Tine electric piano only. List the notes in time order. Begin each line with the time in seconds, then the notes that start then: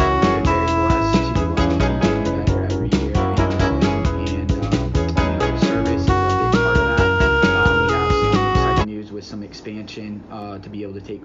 0.00 C#4 E4 F#4 A#4
0.22 C#4 E4 F#4 A#4
0.45 C#4 E4 G#4 B4
0.90 C#4 E4 G#4 B4
1.13 C#4 E4 G#4 B4
1.35 C#4 E4 G#4 B4
1.57 C#4 E4 G#4 B4
1.80 C#4 E4 G#4 B4
2.03 C#4 E4 G#4 B4
2.25 C#4 E4 G#4 B4
2.48 C#4 E4 F#4 A#4
2.69 C#4 E4 F#4 A#4
2.92 C#4 E4 F#4 A#4
3.15 C#4 E4 F#4 A#4
3.37 C#4 E4 F#4 A#4
3.60 C#4 E4 F#4 A#4
3.82 C#4 E4 F#4 A#4
4.05 C#4 E4 G#4 B4
4.49 C#4 E4 G#4 B4
4.71 C#4 E4 G#4 B4
4.94 C#4 E4 G#4 B4
5.15 C#4 E4 G#4 B4
5.39 C#4 E4 G#4 B4
5.62 C#4 E4 G#4 B4
5.85 C#4 E4 G#4 B4
6.07 C#4 E4 F#4 A#4
6.30 C#4 E4 F#4 A#4
6.53 C#4 E4 F#4 A#4
6.75 C#4 E4 F#4 A#4
6.97 C#4 E4 F#4 A#4
7.20 C#4 E4 F#4 A#4
7.42 C#4 E4 F#4 A#4
7.65 C#4 E4 G#4 B4
8.10 C#4 E4 G#4 B4
8.32 C#4 E4 G#4 B4
8.54 C#4 E4 G#4 B4
8.77 C#4 E4 G#4 B4